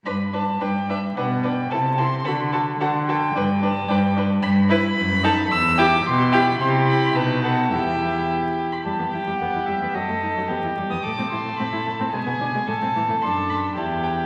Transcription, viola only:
X:1
M:2/4
L:1/16
Q:1/4=110
K:G
V:1 name="Viola"
D2 D2 D2 D2 | D2 D2 E2 E2 | F2 F2 F2 F2 | D2 D2 D2 D2 |
[K:Em] z2 E z3 ^D z | z2 E z3 E z | E4 ^D4 | E6- E z |
G, B, E G, B, E G, B, | F, A, ^D F, B, E G, B, | A, C E A, C E A, C | ^G, B, D G, A, C E, A, |
[K:Dmix] D4 E4 |]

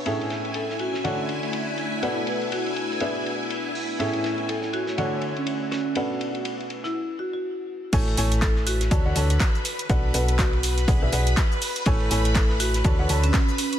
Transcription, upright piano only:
X:1
M:4/4
L:1/16
Q:"Swing 16ths" 1/4=122
K:A
V:1 name="Upright piano"
[A,,CGAe]8 [D,DAcf]8 | [B,,DABf]8 [B,,DGBe]8 | [A,,CGAe]8 [D,DAcf]8 | [B,,DABf]8 z8 |
[A,EAcg]2 [A,EAcg]6 [D,DAca] [D,DAcf] [D,DAca]2 z4 | [B,,DABf]2 [B,,DABf]6 [B,,DGBf] [B,,DGBe] [B,,DGBf]2 z4 | [A,EAcg]2 [A,EAcg]6 [D,DAca] [D,DAcf] [D,DAca]2 z4 |]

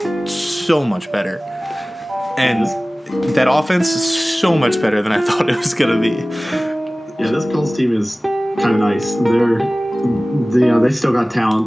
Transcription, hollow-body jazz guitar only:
X:1
M:4/4
L:1/16
Q:"Swing 16ths" 1/4=88
K:Ablyd
V:1 name="Hollow-body jazz guitar"
F4 z12 | z6 =E4- E ^F3 =F2- | F2 =E4 _E8 z2 | G2 A4 B2 G6 E2 |]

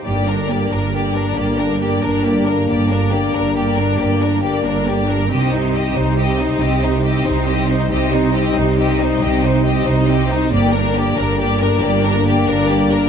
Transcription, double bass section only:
X:1
M:12/8
L:1/8
Q:3/8=92
K:Gm
V:1 name="Double bass section" clef=bass
G,,,3 G,,,3 G,,,3 G,,,3 | G,,,3 G,,,3 G,,,3 G,,,3 | C,,3 C,,3 C,,3 C,,3 | C,,3 C,,3 C,,3 C,,3 |
G,,,3 G,,,3 G,,,3 G,,,3 |]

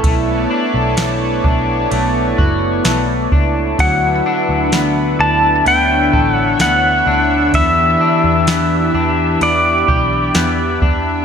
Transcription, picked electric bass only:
X:1
M:4/4
L:1/16
Q:1/4=64
K:D
V:1 name="Picked electric bass" clef=bass
B,,,2 z B,,, B,,,2 B,,,2 B,,,2 F,,,2 B,,,2 C,,2 | D,,2 z D,, D,,2 D,,2 D,,2 A,,,2 D,,2 D,,2 | E,,2 z E,, E,,2 E,,2 E,,2 B,,,2 E,,2 E,,2 |]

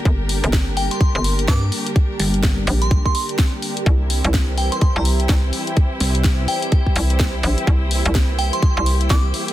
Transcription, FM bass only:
X:1
M:4/4
L:1/16
Q:"Swing 16ths" 1/4=126
K:Cmix
V:1 name="FM bass" clef=bass
G,,,3 G,,,4 z2 G,,,3 G,,2 z2 | z6 B,,,3 z6 z | C,,3 C,,4 z2 C,,3 C,,2 z2 | z8 z2 C,,4 B,,, z |
C,,3 C,,4 z2 C,,3 C,,2 z2 |]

